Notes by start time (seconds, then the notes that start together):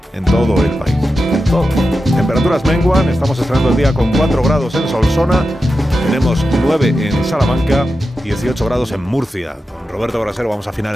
0.27 D2 F#3 E4 B4, muted clean electric guitar stroke, kick, closed hi-hat, high conga, low conga, shekere
0.43 C4 E4, shekere
0.56 D3 F#3 C4 E4 B4, kick, snare, closed hi-hat, high conga, shekere
0.72 muted fingered electric bass stroke, closed hi-hat, shekere
0.86 D2 B2, closed hi-hat, high conga, shekere
1.02 snare, closed hi-hat, shekere
1.16 D3 F#3 C4 E4 B4, kick, open hi-hat, low conga, shekere
1.32 snare, high conga, shekere
1.46 E3, muted fingered electric bass stroke, kick, closed hi-hat, shekere
1.61 C2 C4 E4 B4, closed hi-hat, shekere
1.75 F#3 C4 E4 B4, snare, closed hi-hat, high conga, low conga, shekere
1.91 snare, closed hi-hat, shekere
2.06 C3 E3, closed hi-hat, high conga, shekere
2.21 muted fingered electric bass stroke, closed hi-hat, high conga, shekere
2.35 D2 C3 F#3 C4 E4 B4, closed hi-hat, high conga, low conga, shekere
2.52 shekere
2.65 A1 E3 G3 C4 E4 B4, kick, closed hi-hat, high conga, shekere
2.81 C2, kick, closed hi-hat, shekere
2.94 E2 C3 G3 C4 E4 B4, kick, snare, closed hi-hat, high conga, shekere
3.11 closed hi-hat, shekere
3.24 B2, snare, closed hi-hat, high conga, shekere
3.40 muted fingered electric bass stroke, snare, closed hi-hat, shekere
3.53 A1 D3 G3 C4 E4 B4, kick, open hi-hat, low conga, shekere
3.69 snare, high conga, shekere
3.83 C3, kick, closed hi-hat, shekere
3.99 A2 C4 E4 B4, kick, shekere
4.13 A1 F#3 G3 C4 E4 B4, snare, closed hi-hat, high conga, low conga, shekere
4.29 G1, snare, shekere
4.43 E3, closed hi-hat, high conga, shekere
4.59 snare, shekere
4.73 D3 G3 C4 E4 B4, closed hi-hat, low conga, shekere
4.89 snare, shekere
5.02 D2 C4 E4 B4, muted clean electric guitar stroke, kick, closed hi-hat, high conga, shekere
5.18 shekere
5.32 D3 F#3 C4 E4 B4, kick, snare, closed hi-hat, high conga, shekere
5.47 muted fingered electric bass stroke, closed hi-hat, shekere
5.61 D2 B2, closed hi-hat, high conga, shekere
5.77 snare, closed hi-hat, shekere
5.92 D3 F#3 C4 B4, muted clean electric guitar stroke, kick, open hi-hat, low conga, shekere
6.07 snare, high conga, shekere
6.21 E3, muted fingered electric bass stroke, kick, closed hi-hat, high conga, shekere
6.36 C2 E4 B4, closed hi-hat, shekere
6.40 C4
6.51 F#3 C4 E4 B4, snare, closed hi-hat, high conga, shekere
6.67 snare, closed hi-hat, shekere
6.81 C3 E3, snare, closed hi-hat, high conga, shekere
6.96 muted fingered electric bass stroke, snare, closed hi-hat, high conga, shekere
7.11 D2 D3 F#3 C4 E4 B4, closed hi-hat, low conga, shekere
7.26 muted fingered electric bass stroke, shekere
7.41 A1 E3 G3 C4 E4 B4, kick, closed hi-hat, high conga, low conga, shekere
7.57 C2 C4 E4 B4, kick, closed hi-hat, shekere
7.70 E2 C3 G3 C4 E4 B4, kick, snare, closed hi-hat, high conga, shekere
7.86 snare, closed hi-hat, shekere
8.00 B2, snare, closed hi-hat, high conga, shekere
8.16 muted fingered electric bass stroke, snare, closed hi-hat, shekere
8.30 A1 D3 G3 C4 B4, muted clean electric guitar stroke, kick, open hi-hat, low conga, shekere
8.45 snare, high conga, shekere
8.60 E3, kick, closed hi-hat, shekere
8.75 A2, kick, shekere
8.89 A1 G3 A3 C4 E4 B4, snare, closed hi-hat, high conga, shekere
9.05 G1, snare, high conga, shekere
9.19 E3, closed hi-hat, high conga, shekere
9.35 snare, low conga, shekere
9.49 D3 G3 C4 E4 B4, closed hi-hat, low conga, shekere
9.65 low conga, shekere